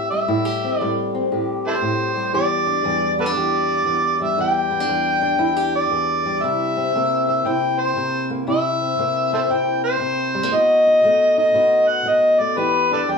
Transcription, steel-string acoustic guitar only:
0.00 0.27 A2 medium
0.00 0.11 G3 medium
0.00 0.26 C4 medium
0.00 0.28 G4 medium
0.12 0.81 G3 soft
0.28 0.79 A2 medium
0.28 0.45 E4 medium
0.45 1.31 G4 soft
0.64 1.13 C4 medium
0.81 1.31 A2 medium
0.81 2.16 G3 medium
1.15 2.32 C4 medium
1.32 1.80 A2 medium
1.32 2.34 G4 medium
1.81 2.33 A2 medium
2.16 2.85 G3 soft
2.34 2.84 E2 medium
2.34 3.36 G4 medium
2.67 3.18 D4 medium
2.84 3.36 E2 medium
2.84 4.21 G3 medium
3.19 3.26 B3 medium
3.26 4.37 D4 soft
3.36 3.85 E2 medium
3.36 4.38 G4 medium
3.86 4.37 E2 medium
4.21 4.88 G3 soft
4.38 4.87 E2 medium
4.38 5.38 G4 medium
4.71 4.80 B3 medium
4.80 5.20 D4 soft
4.88 5.37 E2 medium
4.88 6.25 G3 medium
5.21 6.40 D4 medium
5.39 5.89 E2 medium
5.39 5.56 E4 medium
5.56 6.42 G4 medium
5.90 6.42 E2 medium
6.26 6.95 G3 medium
6.44 6.95 C3 medium
6.44 7.46 E4 medium
6.77 7.28 C4 medium
6.95 7.45 C3 medium
6.95 8.29 A#3 medium
7.28 8.46 C4 medium
7.46 7.95 C3 medium
7.46 8.46 E4 medium
7.96 8.45 C3 medium
8.30 8.45 A#3 medium
8.47 8.97 C3 medium
8.47 9.49 E4 medium
8.81 9.32 C4 soft
8.98 9.50 C3 medium
8.98 10.34 A#3 medium
9.33 10.51 C4 medium
9.51 9.98 C3 medium
9.51 10.52 E4 medium
10.00 10.49 C3 medium
10.35 10.43 G3 medium
10.43 10.52 A#3 soft
10.52 11.03 B2 medium
10.52 11.54 F#4 medium
10.87 11.36 D#4 medium
11.04 11.53 B2 medium
11.04 12.39 A3 medium
11.38 12.55 D#4 medium
11.54 12.04 B2 medium
11.54 12.55 F#4 medium
12.05 12.55 B2 medium
12.40 12.55 A3 medium
12.56 13.07 E2 medium
12.56 13.18 G4 medium
12.91 13.18 D4 medium
13.08 13.18 E2 medium
13.08 13.18 G3 medium

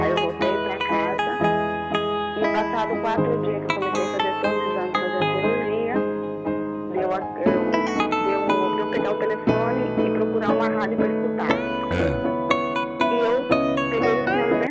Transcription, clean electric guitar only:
0.00 0.17 F#4 medium
0.17 0.24 G#4 medium
0.42 0.80 B4 medium
0.81 1.18 B4 medium
1.19 1.43 G#4 medium
1.44 1.94 G#4 medium
1.95 2.45 G#4 medium
2.44 3.15 E4 medium
3.70 3.75 E4 medium
3.82 3.95 F#4 medium
3.95 4.19 G#4 medium
4.20 4.43 A4 medium
4.44 4.94 C5 medium
4.95 5.20 G#4 medium
5.22 5.68 G#4 medium
7.74 7.87 E4 medium
7.87 7.98 F#4 medium
8.00 8.05 G#4 medium
8.12 8.49 A4 medium
8.50 10.96 B4 medium
11.51 12.51 B4 medium
12.51 12.75 C#5 medium
12.76 12.83 B4 medium
13.01 13.52 B4 medium
13.52 13.77 D#5 medium
13.77 14.03 C#5 medium
14.03 14.27 F#4 medium
14.27 14.67 G#4 medium

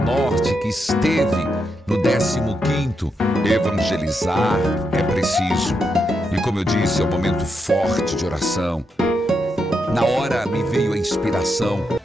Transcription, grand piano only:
0.01 0.21 D#2 medium
0.01 0.21 F#3 medium
0.01 0.21 C#4 medium
0.01 0.22 F4 medium
0.31 0.45 D#2 medium
0.31 0.45 F#3 medium
0.31 0.45 C#4 medium
0.31 0.45 F4 medium
0.89 0.99 G#2 loud
0.89 0.99 A#3 medium
0.89 0.99 B3 medium
0.89 0.99 F#4 loud
1.03 1.13 F2 medium
1.03 1.13 G#3 medium
1.03 1.13 B3 medium
1.03 1.13 D#4 medium
1.17 1.37 F2 medium
1.17 1.37 G#3 medium
1.17 1.37 B3 medium
1.17 1.37 F4 medium
1.46 1.60 F2 medium
1.46 1.60 G#3 medium
1.46 1.60 B3 medium
1.46 1.60 D#4 medium
2.04 2.14 A#2 medium
2.04 2.14 G#3 medium
2.04 2.14 D#4 medium
2.04 2.14 F4 loud
2.19 2.29 D#2 medium
2.19 2.29 F#3 medium
2.19 2.29 C#4 medium
2.19 2.29 F4 medium
2.33 2.53 D#2 medium
2.33 2.53 F#3 medium
2.33 2.53 C#4 medium
2.33 2.53 F4 medium
2.62 2.76 D#2 loud
2.62 2.76 F#3 medium
2.62 2.76 C#4 medium
2.62 2.76 G#4 medium
3.20 3.30 G#2 loud
3.20 3.30 A#3 loud
3.20 3.30 B3 medium
3.20 3.30 F#4 loud
3.34 3.44 F2 medium
3.34 3.44 G#3 medium
3.34 3.44 B3 medium
3.34 3.44 D#4 medium
3.48 3.68 F2 medium
3.48 3.68 G#3 medium
3.48 3.69 B3 medium
3.48 3.68 D#4 medium
3.77 3.92 F2 medium
3.77 3.92 G#3 medium
3.77 3.92 B3 medium
3.77 3.92 D#4 medium
4.35 4.45 A#2 medium
4.35 4.45 G#3 medium
4.35 4.45 D#4 medium
4.35 4.45 F4 medium
4.50 4.60 D#2 medium
4.50 4.60 F#3 medium
4.50 4.60 C#4 medium
4.50 4.60 F4 medium
4.64 4.84 D#2 medium
4.64 4.84 F#3 medium
4.64 4.84 C#4 medium
4.64 4.84 F4 medium
4.93 5.07 D#2 medium
4.93 5.07 F#3 medium
4.93 5.07 C#4 medium
4.93 5.07 F4 loud
5.50 5.61 G#2 medium
5.50 5.61 A#3 medium
5.50 5.61 B3 medium
5.50 5.61 F#4 medium
5.65 5.75 F2 medium
5.65 5.76 G#3 medium
5.65 5.76 B3 medium
5.65 5.76 D#4 medium
5.79 6.00 F2 medium
5.79 6.00 G#3 medium
5.79 6.00 B3 medium
5.79 6.00 D#4 medium
6.09 6.23 F2 medium
6.09 6.23 G#3 medium
6.09 6.24 B3 medium
6.09 6.24 D#4 medium
6.67 6.77 A#2 loud
6.67 6.77 G#3 medium
6.67 6.77 D#4 loud
6.67 6.77 F4 loud
6.81 6.92 D#2 medium
6.81 6.92 F#3 medium
6.81 6.92 C#4 medium
6.81 6.92 F4 loud
6.95 7.16 D#2 medium
6.95 7.16 F#3 medium
6.95 7.16 C#4 medium
6.95 7.16 F4 loud
7.24 7.39 D#2 medium
7.24 7.39 F#3 medium
7.24 7.39 C#4 medium
7.24 7.39 F4 loud
7.83 7.93 G#2 medium
7.83 7.93 A#3 medium
7.83 7.93 B3 medium
7.83 7.93 F#4 medium
7.98 8.08 F3 medium
7.98 8.08 B3 medium
7.98 8.08 D#4 medium
7.98 8.08 G#4 medium
8.12 8.33 F3 medium
8.12 8.33 B3 medium
8.12 8.33 D#4 medium
8.12 8.33 G#4 medium
8.41 8.56 F3 medium
8.41 8.56 B3 medium
8.41 8.56 D#4 medium
8.41 8.56 B4 loud
8.99 9.10 A#3 loud
8.99 9.10 D#4 medium
8.99 9.10 F4 loud
8.99 9.10 G#4 loud
9.29 9.49 D#3 medium
9.29 9.49 C#4 medium
9.29 9.49 F4 medium
9.29 9.49 F#4 medium
9.29 9.49 A#4 medium
9.58 9.78 D#3 medium
9.58 9.78 C#4 medium
9.58 9.78 F4 medium
9.58 9.78 F#4 medium
9.58 9.78 A#4 medium
9.87 10.07 D#3 medium
9.87 10.07 C#4 medium
9.87 10.07 F4 medium
9.87 10.07 F#4 medium
9.87 10.07 A#4 medium
10.17 10.31 D#3 medium
10.17 10.31 C#4 medium
10.17 10.31 F4 medium
10.17 10.31 F#4 medium
10.17 10.31 A#4 medium
10.52 10.68 C#3 medium
10.52 10.68 D#4 medium
10.52 10.67 E4 medium
10.52 10.68 G#4 medium
10.52 10.68 B4 medium
10.74 10.89 C#3 medium
10.74 10.89 D#4 medium
10.74 10.89 E4 medium
10.74 10.89 G#4 medium
10.74 10.89 B4 medium
11.11 11.21 F#3 medium
11.11 11.21 C#4 medium
11.11 11.21 E4 medium
11.11 11.21 G#4 medium
11.11 11.21 A#4 medium
11.25 11.47 F#3 medium
11.25 11.47 C#4 medium
11.25 11.47 E4 medium
11.25 11.47 G#4 medium
11.25 11.47 A#4 medium
11.61 11.82 B2 medium
11.61 11.82 C#4 medium
11.61 11.82 D#4 medium
11.61 11.82 A#4 medium
11.89 11.98 B2 medium
11.89 11.98 C#4 medium
11.89 11.98 D#4 medium
11.89 11.98 A#4 medium

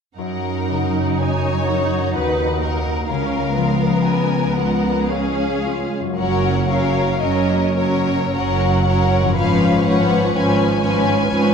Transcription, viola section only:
0.18 3.05 D#4 soft
3.09 3.57 C#4 soft
3.57 5.07 B3 soft
5.10 5.98 C#4 soft
6.19 6.68 F#3 soft
6.19 6.68 C#4 soft
6.70 7.21 F#3 soft
6.70 7.21 C#4 soft
7.22 7.77 F#3 soft
7.22 7.77 C#4 soft
7.78 8.34 F#3 soft
7.78 8.34 C#4 soft
8.36 8.87 F#3 soft
8.36 8.87 C#4 soft
8.89 9.37 F#3 soft
8.89 9.37 C#4 soft
9.39 9.87 F3 soft
9.39 9.87 C#4 soft
9.88 10.35 F3 soft
9.88 10.35 C#4 soft
10.36 10.83 F3 soft
10.36 10.83 C#4 soft
10.84 11.30 F3 soft
10.84 11.30 C#4 soft
11.31 11.54 F3 soft
11.31 11.54 C#4 soft

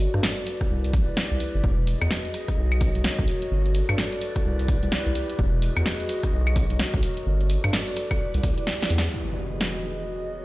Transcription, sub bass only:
0.14 0.20 G2 medium
0.70 0.95 C2 medium
0.93 1.04 G1 medium
1.31 1.38 C2 medium
1.55 1.61 G1 loud
1.64 1.95 E1 loud
2.01 2.08 E2 medium
2.57 2.89 B1 medium
2.95 3.02 B1 medium
3.19 3.25 B1 medium
3.51 3.82 G1 loud
3.89 3.95 G2 medium
4.45 4.76 C2 medium
4.83 4.89 C2 medium
5.06 5.13 C2 medium
5.39 5.70 E1 loud
5.76 5.83 E2 medium
6.32 6.64 B1 medium
6.70 6.77 B1 medium
6.94 7.00 B1 medium
7.26 7.57 G1 loud
7.64 7.70 G2 medium
8.34 8.41 C2 medium
8.90 9.08 E2 medium

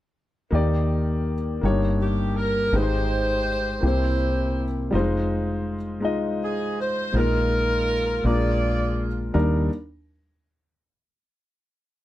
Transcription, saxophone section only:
2.02 2.35 G4 medium
2.37 2.73 A#4 medium
2.75 3.81 D#4 medium
2.75 3.82 G4 medium
2.75 3.84 C5 medium
3.85 4.92 E4 medium
3.85 4.92 G4 medium
3.85 4.63 C5 medium
6.43 6.76 G#4 medium
6.80 7.15 C5 medium
7.16 8.21 D#4 medium
7.16 8.21 F4 medium
7.16 8.26 A#4 medium
8.25 9.31 F4 medium
8.25 9.31 G#4 medium
8.25 9.07 D5 medium

